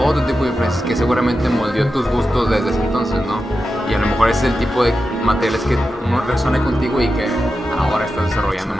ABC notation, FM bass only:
X:1
M:4/4
L:1/16
Q:1/4=112
K:Dbmix
V:1 name="FM bass" clef=bass
D,,2 D,, z F,,2 z D,, z D,, D,, z2 D, z F,,, | G,,,2 G,,, z _F,,,2 z G,,, z A,,, A,,, z2 B,,, F,,, =F,,, | G,,,2 G,,, z B,,,2 z G,,, z D,, D,,2 z G,, z =C,, | D,,2 D,, z A,,,2 z C,, z D,, D,, z2 F,, C,, =C,, |]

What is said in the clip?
otro tipo de influencias que seguramente moldeó tus gustos desde ese entonces, ¿no? Y a lo mejor ese es el tipo de materiales que uno resuena contigo y que ahora estás desarrollando Sí.